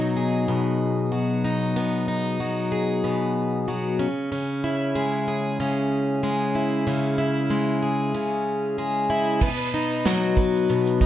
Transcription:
0.00 0.47 B2 medium
0.00 1.11 F#3 medium
0.00 1.43 D#4 medium
0.17 2.72 G#4 medium
0.48 1.75 B2 medium
1.12 2.39 F#3 medium
1.45 2.07 D#4 soft
1.76 3.03 B2 medium
2.08 4.06 D#4 medium
2.40 3.67 F#3 medium
2.72 5.27 G#4 medium
3.04 4.06 B2 medium
3.68 4.07 F#3 medium
3.99 4.31 C#3 medium
4.32 5.59 C#3 medium
4.64 6.54 E4 medium
4.96 6.22 G#3 medium
5.28 7.81 G#4 medium
5.60 6.86 C#3 medium
6.23 7.49 G#3 medium
6.55 7.17 E4 medium
6.87 8.13 C#3 medium
7.18 9.09 E4 medium
7.50 8.77 G#3 medium
7.82 9.42 G#4 medium
8.14 9.49 C#3 medium
8.78 9.49 G#3 medium
9.10 9.49 E4 medium
9.41 10.69 B2 medium
9.41 11.05 B4 medium
9.41 kick loud
9.41 crash medium
9.58 shaker medium
9.73 11.01 D#4 medium
9.73 shaker soft
9.91 shaker soft
10.05 11.05 F#3 medium
10.05 snare loud
10.05 shaker medium
10.23 shaker soft
10.37 11.05 B3 medium
10.37 kick medium
10.55 shaker medium
10.69 11.05 B2 medium
10.69 shaker medium
10.87 shaker soft
11.01 11.05 D#4 medium
11.01 kick medium
11.01 shaker soft

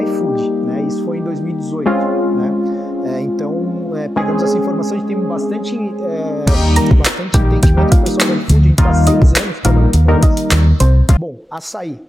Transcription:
0.00 1.82 G3 medium
0.00 1.82 A#3 medium
0.00 1.82 D#4 medium
0.00 1.82 G4 medium
1.86 4.12 G#3 medium
1.86 4.13 C4 medium
1.86 4.13 C#4 medium
1.86 4.13 F4 medium
4.16 6.43 G#3 medium
4.16 6.43 C4 medium
4.16 6.43 C#4 medium
4.16 6.44 G#4 medium
6.47 6.77 D#2 loud
6.47 6.97 D#3 medium
6.47 6.97 G3 medium
6.47 6.98 A#3 medium
6.47 6.98 D#4 medium
6.47 6.98 G4 loud
6.47 kick loud
6.47 closed hi-hat loud
6.47 crash loud
6.76 6.89 A#4 medium
6.76 6.89 A#5 medium
6.76 closed hi-hat medium
6.91 7.01 C2 loud
6.91 kick medium
7.05 snare loud
7.05 clap loud
7.05 closed hi-hat loud
7.34 7.53 A#1 loud
7.34 7.59 D#3 medium
7.34 7.59 G3 medium
7.34 7.59 A#3 medium
7.34 7.59 D#4 medium
7.34 7.59 G4 medium
7.34 7.47 G4 medium
7.34 7.46 G5 medium
7.34 kick loud
7.34 closed hi-hat medium
7.63 7.82 D#2 loud
7.63 7.88 G4 medium
7.63 7.88 G5 medium
7.63 kick loud
7.63 closed hi-hat medium
7.77 8.36 D#3 medium
7.77 8.36 G3 medium
7.77 8.36 A#3 medium
7.77 8.36 D#4 medium
7.77 8.36 G4 medium
7.91 8.05 F4 medium
7.91 8.04 F5 medium
7.91 kick loud
7.91 closed hi-hat medium
8.06 closed hi-hat medium
8.20 snare loud
8.20 clap loud
8.20 closed hi-hat loud
8.49 8.69 D2 medium
8.49 closed hi-hat medium
8.78 9.07 D#2 loud
8.78 9.28 D#3 medium
8.78 9.28 G3 medium
8.78 9.28 A#3 medium
8.78 9.28 D#4 medium
8.78 9.29 F4 loud
8.78 kick loud
8.78 closed hi-hat loud
9.07 9.20 D#4 medium
9.07 9.20 D#5 medium
9.07 closed hi-hat medium
9.22 9.31 C2 loud
9.22 kick medium
9.36 snare loud
9.36 clap loud
9.36 closed hi-hat loud
9.65 9.84 A#1 medium
9.65 9.90 D#3 medium
9.65 9.90 G3 medium
9.65 9.90 A#3 medium
9.65 9.90 D#4 medium
9.65 9.78 F4 medium
9.65 9.90 A#4 medium
9.65 9.77 F5 medium
9.65 closed hi-hat medium
9.93 10.13 D#2 loud
9.93 closed hi-hat medium
10.08 10.66 D#3 medium
10.08 10.67 G3 medium
10.08 10.67 A#3 medium
10.08 10.67 D#4 medium
10.08 10.67 A#4 medium
10.23 10.48 D#4 medium
10.23 10.48 D#5 medium
10.23 kick loud
10.23 closed hi-hat medium
10.37 closed hi-hat medium
10.51 10.71 D#2 loud
10.51 snare loud
10.51 clap loud
10.51 closed hi-hat loud
10.80 11.00 C2 loud
10.80 10.93 C4 medium
10.80 10.93 C5 loud
10.80 closed hi-hat medium
11.09 11.17 C#2 loud
11.09 11.17 F3 medium
11.09 11.17 G#3 medium
11.09 11.17 C4 medium
11.09 11.17 C#4 medium
11.09 11.17 F4 loud
11.09 kick loud
11.09 closed hi-hat loud

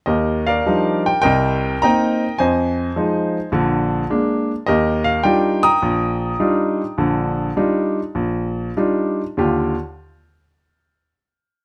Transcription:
0.06 0.58 D#2 medium
0.06 1.21 G4 soft
0.06 0.46 A#4 soft
0.06 0.48 D#5 medium
0.47 1.21 A#4 soft
0.47 1.21 D5 soft
0.47 1.02 F5 medium
0.66 1.08 F3 soft
0.66 1.08 G3 soft
0.66 1.08 D4 soft
0.66 1.08 D#4 soft
1.06 1.20 G5 medium
1.22 1.75 C2 medium
1.22 1.75 C3 medium
1.22 2.34 A#4 medium
1.22 1.82 D#5 medium
1.22 1.82 G5 medium
1.82 2.23 A#3 soft
1.82 2.23 C4 soft
1.82 2.23 D#4 medium
1.82 2.36 D#5 medium
1.82 2.36 G5 medium
1.82 2.41 A#5 medium
2.38 2.89 F2 medium
2.38 3.49 C5 medium
2.38 3.49 D#5 soft
2.38 3.48 G#5 medium
2.96 3.36 F3 soft
2.96 3.37 G#3 soft
2.96 3.37 D#4 medium
3.52 4.02 A#1 medium
3.52 4.02 D3 medium
4.10 4.50 G#3 soft
4.10 4.51 A#3 soft
4.10 4.51 D4 medium
4.66 5.18 D#2 medium
4.66 5.77 G4 medium
4.66 5.77 A#4 medium
4.66 5.07 D#5 medium
5.04 5.24 F5 medium
5.23 5.65 G3 medium
5.23 5.65 D4 soft
5.23 5.65 D#4 soft
5.23 5.65 F4 medium
5.23 5.63 G5 medium
5.63 8.73 G5 medium
5.63 8.73 A#5 medium
5.63 8.73 D#6 loud
5.82 6.32 A#1 medium
6.40 6.81 G3 soft
6.40 6.81 D4 soft
6.40 6.81 D#4 soft
6.40 6.81 F4 soft
6.98 7.49 A#1 medium
6.98 7.49 D3 medium
7.57 7.98 G3 soft
7.57 7.99 D4 soft
7.57 7.99 D#4 soft
7.57 7.99 F4 soft
8.15 8.68 A#1 medium
8.77 9.20 G3 soft
8.77 9.21 D4 soft
8.77 9.21 D#4 soft
8.77 9.21 F4 soft
9.37 9.74 D#2 soft
9.37 9.74 D3 soft
9.37 9.74 F4 soft
9.37 9.75 G4 medium

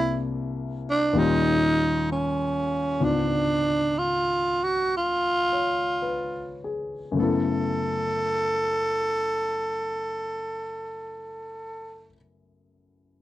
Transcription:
0.00 1.15 C2 soft
0.00 1.15 C3 soft
0.00 1.15 A#3 soft
0.00 1.15 D4 soft
0.00 0.26 E4 loud
0.00 1.16 E4 medium
0.90 1.20 D4 medium
1.13 2.98 D#2 medium
1.13 2.99 A#2 medium
1.13 3.00 G3 soft
1.13 3.00 C#4 soft
1.18 2.07 D#4 medium
1.18 3.00 F4 medium
2.12 3.06 C#4 medium
3.00 7.18 C#2 soft
3.00 7.18 G#2 soft
3.00 7.17 B3 soft
3.00 7.19 D4 soft
3.00 4.00 D4 medium
3.00 7.19 F4 soft
3.99 4.66 F4 medium
4.64 4.96 F#4 medium
4.97 6.76 F4 medium
5.52 6.29 C#5 soft
6.02 6.95 B4 soft
6.64 7.47 G#4 soft
7.12 12.06 F#2 soft
7.12 12.08 C#3 soft
7.16 12.11 A3 soft
7.16 12.13 B3 soft
7.16 12.10 A4 medium
7.21 12.15 E4 soft
7.21 12.18 A4 medium

